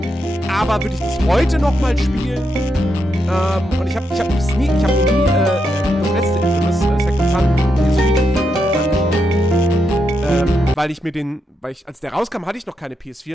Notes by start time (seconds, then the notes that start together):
Already playing: F2
0.02 C3 F3 G#3 C4 F4, long guiro, claves
0.23 G#3 C4 F4 F5
0.42 C3 F3 G#3 C4 F4, short guiro
0.61 C2 G#3 C4 F4 C5, short guiro
0.80 muted steel-string acoustic guitar stroke, long guiro, claves
1.00 G#3 C4 F4 F5
1.19 C2 C3 F3 G#3 C4 F4 G#4, short guiro
1.40 short guiro, claves
1.59 C3 D#3 G3 D4 D#4 G4, long guiro
1.78 G3 D4 G4
1.97 C3 D#3 G3 D4 G4, short guiro, claves
2.16 C2 G3 D4 G4, short guiro
2.36 D#4 D#5, muted steel-string acoustic guitar stroke, long guiro
2.55 G3 C4 D4 G4 C5, claves
2.74 F2 C3 D#3 G3 D4 G4, short guiro
2.95 short guiro
3.13 C3 F3 G#3 C4 F4, long guiro, claves
3.32 G#3 C4 F4 F5
3.52 C3 F3 G#3 C4 F4, short guiro
3.71 F2 G#3 C4 F4 C5, short guiro
3.91 muted steel-string acoustic guitar stroke, long guiro, claves
4.10 G#3 C4 F4 F5
4.29 C2 C3 F3 G#3 C4 F4 G#4, short guiro
4.49 short guiro, claves
4.67 C3 D#3 G3 D4 D#4 G4 D#5, long guiro
4.87 G3 D4 G4 C5 G5
5.06 C3 D#3 G3 D4 G4 D5, short guiro, claves
5.25 G2 C4 C5 F5 C6, short guiro
5.45 G3 G4 D#5 G5, muted steel-string acoustic guitar stroke, long guiro
5.64 D#3 G3 D4 D#4 G4 D5, claves
5.83 F2 C3 D#3 G3 D4 G4, short guiro
6.02 G3 G#3 D4 G4 G#4 C5 G#5, short guiro
6.21 C3 F3 G#3 C4 F4, long guiro, claves
6.41 F3 G#3 C4 F4 F5
6.61 C3 F3 G#3 C4 F4, short guiro
6.80 C2 G#3 G#4 G#5, short guiro
7.00 muted steel-string acoustic guitar stroke, long guiro, claves
7.19 F3 G#3 C4 F4 F5
7.38 C2 C3 F3 G#3 C4 F4, short guiro
7.57 G3 G#3 C4 F4 G4 G5, short guiro, claves
7.76 C3 D#3 G3 D4 D#4 G4 D#5, long guiro
7.96 G3 D4 G4 A#4 G5
8.14 C3 D#3 G3 D4 G4 C5, short guiro, claves
8.34 D#2 C4 C5 D#5 C6, short guiro
8.53 G3 G4 D5 G5, muted steel-string acoustic guitar stroke, long guiro
8.72 D#3 G3 D4 D#4 G4 C5 D#5, claves
8.92 F2 C3 D#3 G3 D4 G4, short guiro
9.11 G3 G#3 D4 G4 G#4 A#4 G#5, short guiro
9.31 C3 F3 G#3 C4 F4, long guiro, claves
9.51 F3 G#3 C4 F4 F5
9.70 C3 F3 G#3 C4 F4, short guiro
9.89 C2 G#3 G#4 G#5, short guiro
10.09 muted steel-string acoustic guitar stroke, long guiro, claves
10.28 F3 G#3 C4 F4 F5
10.46 C2 C3 F3 G#3 C4 F4, short guiro
10.66 G3 G#3 C4 F4 G4 G5, short guiro, claves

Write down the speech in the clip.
aber würde ich das heute noch mal spielen? Ähm, und ich habe ich hab nie, ich hab mir nie äh, äh, das letzte Infamous äh, Second Son, den PS4-Titel, äh, angeschaut. Ähm, weil ich mir den, weil ich, als der rauskam, hatte ich noch keine PS4